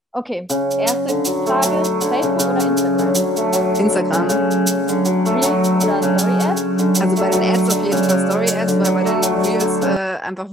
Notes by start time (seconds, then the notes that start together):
0.50 C#3 F#3 C#5, cabasa
0.71 cabasa
0.88 cabasa
1.09 D3, cabasa
1.25 F#3, cabasa
1.46 A3, cabasa
1.63 F#3, cabasa
1.84 cabasa
2.01 D3, cabasa
2.22 C#3, cabasa
2.39 C#3, cabasa
2.60 cabasa
2.77 cabasa
2.98 D3, cabasa
3.15 F#3, cabasa
3.37 A3, cabasa
3.53 F#3, cabasa
3.75 cabasa
3.90 D3
4.12 C#3, cabasa
4.29 C#3, cabasa
4.51 cabasa
4.67 cabasa
4.88 D3, cabasa
5.05 F#3, cabasa
5.25 A3, cabasa
5.42 F#3, cabasa
5.64 cabasa
5.81 D3, cabasa
6.02 C#3, cabasa
6.19 C#3, cabasa
6.40 cabasa
6.57 D5, cabasa
6.79 D3, cabasa
6.95 F#3, cabasa
7.16 A3, cabasa
7.32 F#3, cabasa
7.54 cabasa
7.58 cabasa
7.65 cabasa
7.70 D3, cabasa
7.92 C#3, cabasa
7.97 cabasa
8.03 cabasa
8.08 C#3, cabasa
8.31 cabasa
8.47 cabasa
8.68 D3, cabasa
8.84 F#3, cabasa
9.05 A3, cabasa
9.23 F#3, cabasa
9.44 cabasa
9.60 D3, cabasa
9.82 C#3, cabasa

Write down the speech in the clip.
Okay, Erste Frage: Facebook oder Instagram? Instagram. Reels oder Story Ads? Also bei den Ads auf jeden Fall Story Ads, weil bei den Reels äh, einfach